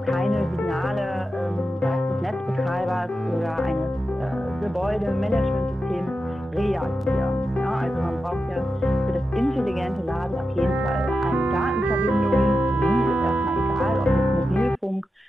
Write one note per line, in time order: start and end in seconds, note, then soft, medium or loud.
0.07 0.19 C3 medium
0.07 0.43 C4 medium
0.33 0.54 E2 medium
0.58 0.76 A4 medium
0.70 1.02 C3 medium
0.83 1.19 C4 medium
1.07 1.28 G2 medium
1.32 1.75 G2 medium
1.32 1.50 G4 medium
1.58 1.76 C4 medium
1.82 1.93 C3 medium
1.82 2.18 C4 medium
2.07 2.28 G2 medium
2.32 2.50 G4 medium
2.45 2.77 C3 medium
2.58 2.93 C4 medium
2.83 3.04 A2 medium
3.09 3.50 A2 medium
3.09 3.26 G4 medium
3.33 3.51 C4 medium
3.58 3.79 C2 medium
3.58 3.93 C4 medium
3.95 4.06 C2 medium
4.08 4.26 G4 medium
4.19 4.40 C3 medium
4.32 4.68 B3 medium
4.44 4.65 E2 medium
4.82 4.93 C2 medium
4.82 5.00 G4 medium
5.06 5.17 G2 medium
5.06 5.25 C4 medium
5.31 5.53 C2 medium
5.31 5.68 C4 medium
5.69 5.80 C2 medium
5.82 6.00 G4 medium
5.93 6.15 C3 medium
6.07 6.43 B3 medium
6.18 6.40 E2 medium
6.56 6.67 C2 medium
6.56 6.75 G4 medium
6.81 6.92 G2 medium
6.81 7.00 C4 medium
7.07 7.28 C2 medium
7.07 7.42 C4 medium
7.44 7.55 C2 medium
7.56 7.74 G4 medium
7.70 7.91 C3 medium
7.81 8.17 B3 medium
7.94 8.15 E2 medium
8.32 8.43 C2 medium
8.32 8.50 G4 medium
8.56 8.68 G2 medium
8.56 8.74 C4 medium
8.82 9.03 C2 medium
8.82 9.18 C4 medium
9.20 9.30 C2 medium
9.32 9.50 G4 medium
9.46 9.66 C3 medium
9.58 9.93 B3 medium
9.71 9.91 E2 medium
10.08 10.18 C2 medium
10.08 10.25 G4 medium
10.33 10.43 G2 medium
10.33 10.50 C4 medium
10.57 10.79 C2 medium
10.57 11.10 C4 medium
10.57 10.93 C4 medium
10.96 11.06 C2 medium
11.07 11.34 E4 medium
11.07 11.25 G4 medium
11.21 11.41 C3 medium
11.32 11.67 B3 medium
11.32 11.84 F4 medium
11.46 11.66 E2 medium
11.82 11.93 C2 medium
11.82 12.00 G4 medium
11.82 12.10 G4 medium
12.07 12.18 G2 medium
12.07 12.25 C4 medium
12.07 14.07 E4 medium
12.32 12.53 C2 medium
12.32 12.67 C4 medium
12.68 12.79 C2 medium
12.82 12.99 G4 medium
12.93 13.14 C3 medium
13.06 13.42 B3 medium
13.18 13.39 E2 medium
13.55 13.66 C2 medium
13.55 13.74 G4 medium
13.79 13.90 G2 medium
13.79 13.98 C4 medium
14.05 14.26 C2 medium
14.05 14.41 C4 medium
14.05 14.53 D4 medium
14.42 14.53 C2 medium
14.56 14.73 G4 medium
14.67 14.76 C3 medium